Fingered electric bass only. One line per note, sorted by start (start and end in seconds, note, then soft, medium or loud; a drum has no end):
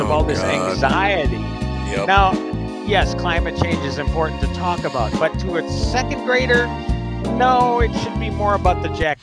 0.05 0.20 E1 medium
0.20 0.48 F1 medium
0.77 1.16 C2 medium
1.26 1.54 A1 medium
1.62 1.89 C2 medium
2.17 2.29 A1 medium
2.53 2.64 A1 medium
2.88 2.99 A1 medium
3.03 3.30 A#1 medium
3.58 3.97 F2 medium
4.07 4.35 C#2 medium
4.43 4.70 F2 medium
4.99 5.10 C#2 medium
5.13 muted fingered electric bass stroke soft
5.34 5.46 C2 medium
5.70 5.81 F#1 medium
5.83 6.11 G1 loud
6.40 6.79 D2 medium
6.90 7.24 A#1 medium
7.24 7.52 C2 loud
7.81 7.92 C2 medium
8.15 8.27 C#2 medium
8.29 8.50 D#1 medium
8.50 8.62 E1 medium
8.66 8.93 F1 medium